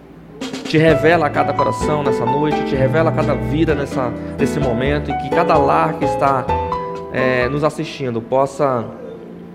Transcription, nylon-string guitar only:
0, 0, Header, 1, 2, 480
1, 0, Start_track
1, 0, Key_signature, 2, "major"
1, 0, Tempo, 466563
1, 901, Time_signature, 4, 2, 24, 8
1, 8537, End_track
2, 0, Start_track
2, 0, Title_t, "Nylon-string guitar"
2, 0, Program_c, 0, 24
2, 905, Note_on_c, 0, 55, 48
2, 906, Note_on_c, 0, 45, 47
2, 907, Note_on_c, 0, 61, 50
2, 915, Note_on_c, 0, 66, 54
2, 1344, Note_off_c, 0, 55, 0
2, 1346, Note_off_c, 0, 61, 0
2, 1348, Note_off_c, 0, 66, 0
2, 1380, Note_on_c, 0, 55, 56
2, 1385, Note_on_c, 0, 61, 60
2, 1392, Note_on_c, 0, 66, 58
2, 1703, Note_off_c, 0, 55, 0
2, 1706, Note_off_c, 0, 61, 0
2, 1708, Note_off_c, 0, 66, 0
2, 1840, Note_off_c, 0, 45, 0
2, 1858, Note_on_c, 0, 55, 59
2, 1861, Note_on_c, 0, 59, 51
2, 1864, Note_on_c, 0, 66, 61
2, 1873, Note_on_c, 0, 69, 62
2, 2002, Note_off_c, 0, 59, 0
2, 2002, Note_off_c, 0, 66, 0
2, 2003, Note_off_c, 0, 69, 0
2, 2108, Note_on_c, 0, 59, 53
2, 2112, Note_on_c, 0, 66, 58
2, 2115, Note_on_c, 0, 69, 59
2, 2546, Note_off_c, 0, 59, 0
2, 2548, Note_off_c, 0, 69, 0
2, 2549, Note_off_c, 0, 66, 0
2, 2575, Note_off_c, 0, 55, 0
2, 2579, Note_on_c, 0, 57, 66
2, 2584, Note_on_c, 0, 63, 66
2, 2587, Note_on_c, 0, 67, 71
2, 2824, Note_on_c, 0, 47, 53
2, 3261, Note_off_c, 0, 57, 0
2, 3264, Note_off_c, 0, 63, 0
2, 3265, Note_off_c, 0, 67, 0
2, 3299, Note_on_c, 0, 57, 62
2, 3307, Note_on_c, 0, 63, 62
2, 3314, Note_on_c, 0, 67, 62
2, 3622, Note_off_c, 0, 57, 0
2, 3627, Note_off_c, 0, 63, 0
2, 3628, Note_off_c, 0, 67, 0
2, 3758, Note_off_c, 0, 47, 0
2, 3793, Note_on_c, 0, 52, 56
2, 3795, Note_on_c, 0, 55, 58
2, 3797, Note_on_c, 0, 62, 49
2, 3800, Note_on_c, 0, 66, 62
2, 3929, Note_off_c, 0, 55, 0
2, 3929, Note_off_c, 0, 62, 0
2, 3931, Note_off_c, 0, 66, 0
2, 4026, Note_on_c, 0, 55, 55
2, 4029, Note_on_c, 0, 62, 59
2, 4465, Note_off_c, 0, 55, 0
2, 4465, Note_off_c, 0, 62, 0
2, 4511, Note_on_c, 0, 57, 58
2, 4518, Note_on_c, 0, 59, 63
2, 4522, Note_on_c, 0, 66, 66
2, 4723, Note_off_c, 0, 52, 0
2, 4742, Note_on_c, 0, 50, 54
2, 5187, Note_off_c, 0, 57, 0
2, 5191, Note_off_c, 0, 59, 0
2, 5192, Note_off_c, 0, 66, 0
2, 5465, Note_on_c, 0, 62, 59
2, 5470, Note_on_c, 0, 68, 62
2, 5473, Note_on_c, 0, 71, 74
2, 5677, Note_off_c, 0, 50, 0
2, 5711, Note_on_c, 0, 52, 52
2, 6145, Note_off_c, 0, 62, 0
2, 6146, Note_off_c, 0, 68, 0
2, 6147, Note_off_c, 0, 71, 0
2, 6161, Note_off_c, 0, 52, 0
2, 6186, Note_on_c, 0, 61, 49
2, 6195, Note_on_c, 0, 68, 51
2, 6195, Note_on_c, 0, 72, 58
2, 6625, Note_off_c, 0, 61, 0
2, 6628, Note_off_c, 0, 68, 0
2, 6629, Note_off_c, 0, 72, 0
2, 6666, Note_on_c, 0, 52, 50
2, 6673, Note_on_c, 0, 60, 51
2, 6675, Note_on_c, 0, 71, 61
2, 6678, Note_on_c, 0, 67, 46
2, 7349, Note_off_c, 0, 60, 0
2, 7349, Note_off_c, 0, 67, 0
2, 7350, Note_off_c, 0, 71, 0
2, 7380, Note_on_c, 0, 57, 64
2, 7389, Note_on_c, 0, 59, 62
2, 7394, Note_on_c, 0, 66, 68
2, 7602, Note_off_c, 0, 52, 0
2, 7624, Note_on_c, 0, 50, 54
2, 8064, Note_off_c, 0, 57, 0
2, 8069, Note_off_c, 0, 59, 0
2, 8069, Note_off_c, 0, 66, 0
2, 8098, Note_on_c, 0, 57, 59
2, 8103, Note_on_c, 0, 59, 51
2, 8105, Note_on_c, 0, 66, 62
2, 8411, Note_off_c, 0, 57, 0
2, 8411, Note_off_c, 0, 66, 0
2, 8412, Note_off_c, 0, 59, 0
2, 8537, Note_off_c, 0, 50, 0
2, 8537, End_track
0, 0, End_of_file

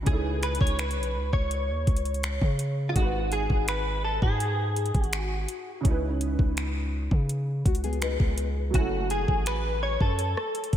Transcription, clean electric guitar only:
0, 0, Header, 1, 2, 480
1, 0, Start_track
1, 0, Key_signature, 4, "minor"
1, 0, Tempo, 722892
1, 43, Time_signature, 4, 2, 24, 8
1, 7149, End_track
2, 0, Start_track
2, 0, Title_t, "Clean electric guitar"
2, 0, Program_c, 0, 27
2, 46, Note_on_c, 0, 68, 89
2, 288, Note_on_c, 0, 71, 90
2, 292, Note_off_c, 0, 68, 0
2, 403, Note_off_c, 0, 71, 0
2, 406, Note_on_c, 0, 73, 99
2, 526, Note_off_c, 0, 73, 0
2, 526, Note_on_c, 0, 71, 98
2, 882, Note_off_c, 0, 71, 0
2, 885, Note_on_c, 0, 73, 84
2, 1697, Note_off_c, 0, 73, 0
2, 1920, Note_on_c, 0, 65, 64
2, 1965, Note_off_c, 0, 65, 0
2, 1967, Note_on_c, 0, 66, 88
2, 2208, Note_on_c, 0, 68, 86
2, 2212, Note_off_c, 0, 66, 0
2, 2429, Note_off_c, 0, 68, 0
2, 2448, Note_on_c, 0, 71, 104
2, 2683, Note_off_c, 0, 71, 0
2, 2686, Note_on_c, 0, 69, 93
2, 2803, Note_off_c, 0, 69, 0
2, 2806, Note_on_c, 0, 68, 83
2, 3357, Note_off_c, 0, 68, 0
2, 3357, Note_on_c, 0, 66, 83
2, 3618, Note_off_c, 0, 66, 0
2, 5810, Note_on_c, 0, 66, 85
2, 6030, Note_off_c, 0, 66, 0
2, 6048, Note_on_c, 0, 68, 83
2, 6285, Note_off_c, 0, 68, 0
2, 6288, Note_on_c, 0, 71, 100
2, 6523, Note_off_c, 0, 71, 0
2, 6526, Note_on_c, 0, 73, 105
2, 6646, Note_off_c, 0, 73, 0
2, 6649, Note_on_c, 0, 69, 85
2, 7149, Note_off_c, 0, 69, 0
2, 7149, End_track
0, 0, End_of_file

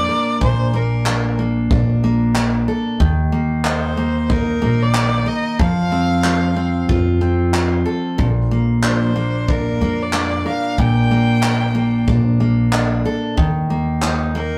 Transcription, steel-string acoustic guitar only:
0, 0, Header, 1, 2, 480
1, 0, Start_track
1, 0, Tempo, 647948
1, 306, Time_signature, 4, 2, 24, 8
1, 10798, End_track
2, 0, Start_track
2, 0, Title_t, "Steel-string acoustic guitar"
2, 0, Program_c, 0, 25
2, 0, Note_on_c, 0, 46, 72
2, 0, Note_on_c, 0, 58, 56
2, 0, Note_on_c, 0, 62, 52
2, 66, Note_on_c, 0, 70, 52
2, 294, Note_off_c, 0, 46, 0
2, 303, Note_on_c, 0, 46, 75
2, 542, Note_off_c, 0, 58, 0
2, 545, Note_on_c, 0, 58, 53
2, 784, Note_off_c, 0, 62, 0
2, 787, Note_on_c, 0, 62, 52
2, 1025, Note_off_c, 0, 58, 0
2, 1028, Note_on_c, 0, 58, 51
2, 1260, Note_off_c, 0, 62, 0
2, 1269, Note_on_c, 0, 62, 54
2, 1506, Note_off_c, 0, 58, 0
2, 1509, Note_on_c, 0, 58, 57
2, 1737, Note_off_c, 0, 62, 0
2, 1746, Note_on_c, 0, 62, 52
2, 1982, Note_off_c, 0, 70, 0
2, 1985, Note_on_c, 0, 69, 52
2, 2222, Note_on_c, 0, 51, 78
2, 2224, Note_off_c, 0, 46, 0
2, 2283, Note_off_c, 0, 62, 0
2, 2283, Note_off_c, 0, 69, 0
2, 2458, Note_off_c, 0, 58, 0
2, 2461, Note_on_c, 0, 58, 53
2, 2703, Note_on_c, 0, 63, 48
2, 2934, Note_off_c, 0, 58, 0
2, 2943, Note_on_c, 0, 58, 52
2, 3172, Note_off_c, 0, 63, 0
2, 3181, Note_on_c, 0, 63, 49
2, 3412, Note_off_c, 0, 58, 0
2, 3421, Note_on_c, 0, 58, 58
2, 3650, Note_off_c, 0, 63, 0
2, 3659, Note_on_c, 0, 63, 51
2, 3897, Note_on_c, 0, 70, 53
2, 4144, Note_off_c, 0, 51, 0
2, 4144, Note_on_c, 0, 53, 80
2, 4199, Note_off_c, 0, 70, 0
2, 4200, Note_off_c, 0, 63, 0
2, 4201, Note_off_c, 0, 58, 0
2, 4384, Note_on_c, 0, 60, 52
2, 4623, Note_on_c, 0, 65, 50
2, 4853, Note_off_c, 0, 60, 0
2, 4862, Note_on_c, 0, 60, 51
2, 5100, Note_off_c, 0, 65, 0
2, 5103, Note_on_c, 0, 65, 56
2, 5333, Note_off_c, 0, 60, 0
2, 5342, Note_on_c, 0, 60, 56
2, 5577, Note_off_c, 0, 65, 0
2, 5580, Note_on_c, 0, 65, 49
2, 5820, Note_on_c, 0, 69, 55
2, 6061, Note_on_c, 0, 46, 79
2, 6120, Note_off_c, 0, 69, 0
2, 6122, Note_off_c, 0, 60, 0
2, 6307, Note_on_c, 0, 58, 49
2, 6542, Note_off_c, 0, 65, 0
2, 6545, Note_on_c, 0, 62, 48
2, 6736, Note_off_c, 0, 53, 0
2, 6780, Note_off_c, 0, 58, 0
2, 6783, Note_on_c, 0, 58, 53
2, 7022, Note_off_c, 0, 62, 0
2, 7025, Note_on_c, 0, 62, 56
2, 7267, Note_off_c, 0, 58, 0
2, 7270, Note_on_c, 0, 58, 56
2, 7504, Note_off_c, 0, 62, 0
2, 7507, Note_on_c, 0, 62, 50
2, 7746, Note_on_c, 0, 70, 56
2, 7982, Note_off_c, 0, 46, 0
2, 7991, Note_on_c, 0, 46, 78
2, 8227, Note_off_c, 0, 58, 0
2, 8230, Note_on_c, 0, 58, 53
2, 8461, Note_off_c, 0, 62, 0
2, 8464, Note_on_c, 0, 62, 50
2, 8699, Note_off_c, 0, 58, 0
2, 8702, Note_on_c, 0, 58, 51
2, 8936, Note_off_c, 0, 62, 0
2, 8945, Note_on_c, 0, 62, 56
2, 9185, Note_off_c, 0, 58, 0
2, 9188, Note_on_c, 0, 58, 55
2, 9419, Note_off_c, 0, 62, 0
2, 9428, Note_on_c, 0, 62, 52
2, 9667, Note_off_c, 0, 70, 0
2, 9670, Note_on_c, 0, 69, 57
2, 9907, Note_on_c, 0, 51, 77
2, 9911, Note_off_c, 0, 46, 0
2, 9966, Note_off_c, 0, 62, 0
2, 9967, Note_off_c, 0, 69, 0
2, 10147, Note_off_c, 0, 58, 0
2, 10150, Note_on_c, 0, 58, 57
2, 10391, Note_on_c, 0, 63, 52
2, 10621, Note_off_c, 0, 58, 0
2, 10630, Note_on_c, 0, 58, 56
2, 10798, Note_off_c, 0, 51, 0
2, 10798, Note_off_c, 0, 58, 0
2, 10798, Note_off_c, 0, 63, 0
2, 10798, End_track
0, 0, End_of_file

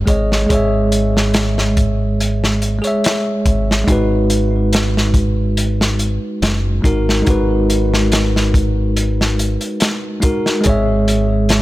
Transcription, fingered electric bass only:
0, 0, Header, 1, 2, 480
1, 0, Start_track
1, 0, Key_signature, 5, "minor"
1, 0, Tempo, 845070
1, 286, Time_signature, 4, 2, 24, 8
1, 6598, End_track
2, 0, Start_track
2, 0, Title_t, "Fingered electric bass"
2, 0, Program_c, 0, 33
2, 41, Note_on_c, 0, 32, 84
2, 257, Note_off_c, 0, 32, 0
2, 284, Note_on_c, 0, 32, 86
2, 1588, Note_off_c, 0, 32, 0
2, 1963, Note_on_c, 0, 32, 72
2, 2177, Note_off_c, 0, 32, 0
2, 2201, Note_on_c, 0, 32, 90
2, 3507, Note_off_c, 0, 32, 0
2, 3648, Note_on_c, 0, 30, 90
2, 3860, Note_off_c, 0, 30, 0
2, 3886, Note_on_c, 0, 32, 81
2, 4099, Note_off_c, 0, 32, 0
2, 4132, Note_on_c, 0, 32, 93
2, 5432, Note_off_c, 0, 32, 0
2, 6055, Note_on_c, 0, 32, 94
2, 6598, Note_off_c, 0, 32, 0
2, 6598, End_track
0, 0, End_of_file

